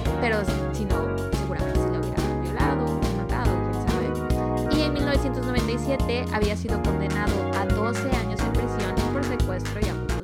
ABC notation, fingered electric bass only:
X:1
M:4/4
L:1/8
Q:"Swing" 1/4=141
K:Ebm
V:1 name="Fingered electric bass" clef=bass
E,,2 D,,2 G,,,2 D,, =C,, | =B,,,2 D,,2 E,,2 _B,,, =A,,, | A,,,2 E,,2 C,,2 =C,, _C,, | B,,,2 =D,,2 F,,2 F,, _F,, |
E,,2 G,,2 A,,2 B,,, =A,,, | A,,,2 G,,,2 A,,,2 C,, B,,, |]